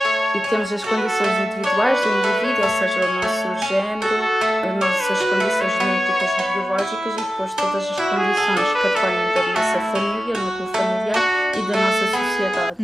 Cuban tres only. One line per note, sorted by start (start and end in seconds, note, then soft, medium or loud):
0.05 0.43 A3 medium
0.44 0.83 C#4 medium
0.84 1.22 F#4 medium
1.24 1.62 A3 medium
1.64 2.02 D4 medium
2.03 2.22 F#4 medium
2.24 2.62 A3 medium
2.63 3.01 A3 medium
3.02 3.21 C#4 medium
3.22 3.61 A3 medium
3.62 4.00 C#4 medium
4.02 4.40 F#4 medium
4.41 4.80 A3 medium
4.81 5.19 D4 medium
5.20 5.39 F#4 medium
5.40 5.79 A3 medium
5.80 6.18 B3 medium
6.20 6.39 E4 medium
6.39 6.77 B3 medium
6.79 7.17 E4 medium
7.18 7.57 A4 medium
7.58 7.96 D4 medium
7.98 8.36 F#4 medium
8.37 8.56 A4 medium
8.57 8.95 D4 medium
8.96 9.35 A3 medium
9.36 9.55 C#4 medium
9.56 9.94 A3 medium
9.95 10.34 C#4 medium
10.35 10.73 F#4 medium
10.74 11.13 A3 medium
11.14 11.52 D4 medium
11.53 11.73 F#4 medium
11.74 12.12 A3 medium
12.13 12.52 B3 medium
12.53 12.70 E4 medium